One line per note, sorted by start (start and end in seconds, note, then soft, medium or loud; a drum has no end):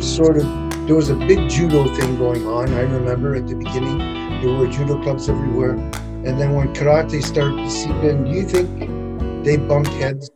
0.00 0.51 C2 loud
0.00 0.39 C3 medium
0.00 0.39 E3 medium
0.00 0.39 G3 medium
0.00 0.40 B3 medium
0.00 0.41 E4 medium
0.39 1.04 E3 medium
0.39 1.05 G3 medium
0.39 1.06 B3 medium
0.39 1.07 E4 medium
0.39 tambourine medium
0.55 1.00 D2 medium
0.72 clap loud
1.03 1.33 C2 loud
1.03 1.53 E3 medium
1.03 1.53 G3 medium
1.03 1.52 B3 medium
1.03 tambourine medium
1.07 1.51 E4 medium
1.21 1.37 C4 medium
1.21 1.36 E4 medium
1.37 2.63 C2 loud
1.37 1.68 D4 medium
1.37 1.68 F#4 medium
1.37 kick loud
1.52 2.02 G3 soft
1.52 2.02 B3 soft
1.52 2.01 E4 medium
1.70 1.84 E4 medium
1.70 1.84 G4 medium
1.70 tambourine medium
1.85 2.63 G4 medium
1.85 2.63 B4 medium
2.01 2.67 E3 medium
2.01 2.68 G3 medium
2.01 2.68 B3 medium
2.01 2.68 E4 medium
2.01 clap loud
2.35 tambourine medium
2.67 3.12 G1 medium
2.67 3.16 G2 medium
2.67 3.16 D3 medium
2.67 3.16 E3 medium
2.67 3.16 G3 medium
2.67 3.15 B3 medium
2.67 3.14 E4 medium
2.67 kick medium
2.67 crash medium
3.15 3.31 B1 medium
3.15 3.63 E3 soft
3.15 3.64 G3 soft
3.15 3.65 B3 soft
3.15 3.65 E4 soft
3.31 4.26 G1 medium
3.64 3.97 E3 medium
3.64 3.97 G3 medium
3.64 3.98 B3 medium
3.64 3.98 E4 medium
3.64 3.81 E4 medium
3.64 3.81 G4 medium
3.82 3.97 G4 medium
3.82 3.97 B4 medium
3.97 4.28 E3 medium
3.97 4.29 G3 medium
3.97 4.30 B3 medium
3.97 4.30 E4 medium
3.97 4.14 F#4 medium
3.97 4.14 A4 medium
3.97 kick medium
4.15 4.30 E4 medium
4.15 4.30 G4 medium
4.29 5.24 G1 medium
4.29 4.61 E3 medium
4.29 4.62 G3 medium
4.29 4.63 B3 medium
4.29 4.47 D4 medium
4.29 4.64 E4 medium
4.29 4.46 F#4 medium
4.47 5.25 C#4 medium
4.47 5.25 E4 medium
4.62 5.28 E3 medium
4.62 5.28 G3 medium
4.62 5.29 B3 medium
4.62 5.29 E4 medium
5.28 5.73 A1 medium
5.28 5.77 A2 medium
5.28 5.77 E3 medium
5.28 5.77 A3 medium
5.28 5.77 C#4 medium
5.28 5.76 E4 medium
5.28 kick medium
5.77 5.92 C#2 medium
5.77 6.26 A3 soft
5.77 6.26 C#4 soft
5.77 6.26 E4 medium
5.93 6.87 A1 medium
5.93 clap loud
6.26 6.58 E3 medium
6.26 6.59 A3 medium
6.26 6.60 C#4 medium
6.26 6.60 E4 medium
6.59 6.90 E3 medium
6.59 6.91 A3 medium
6.59 6.91 C#4 medium
6.59 6.92 E4 medium
6.59 kick medium
6.91 7.85 A1 medium
6.91 7.21 E3 medium
6.91 7.22 A3 medium
6.91 7.23 C#4 medium
6.91 7.24 E4 medium
7.23 7.89 E3 medium
7.23 7.89 A3 medium
7.23 7.89 C#4 medium
7.23 7.90 E4 medium
7.23 clap loud
7.41 7.57 C#4 medium
7.41 7.57 E4 medium
7.58 7.73 E4 medium
7.58 7.73 G4 medium
7.74 8.05 F#4 medium
7.74 8.05 A4 medium
7.88 8.35 F#1 medium
7.88 8.38 F#2 medium
7.88 8.38 C#3 medium
7.88 8.38 E3 medium
7.88 8.37 A#3 medium
7.88 8.37 C#4 medium
7.88 8.36 F#4 medium
7.88 kick medium
8.37 8.53 A#1 medium
8.37 8.85 E3 soft
8.37 8.86 A#3 soft
8.37 8.87 C#4 soft
8.37 8.87 F#4 medium
8.55 9.49 F#1 medium
8.55 clap loud
8.87 9.17 E3 medium
8.87 9.19 A#3 medium
8.87 9.19 C#4 medium
8.87 9.20 F#4 medium
9.19 9.50 E3 medium
9.19 9.51 A#3 medium
9.19 9.52 C#4 medium
9.19 9.52 F#4 medium
9.19 kick loud
9.51 10.08 F#1 medium
9.51 9.84 E3 medium
9.51 9.85 A#3 medium
9.51 9.86 C#4 medium
9.51 9.86 F#4 medium
9.85 10.08 E3 medium
9.85 10.08 A#3 medium
9.85 10.08 C#4 medium
9.85 10.08 F#4 medium
9.85 10.00 A#4 medium
9.85 10.01 C#5 medium
9.85 clap loud
10.01 10.08 F#4 medium
10.01 10.08 A#4 medium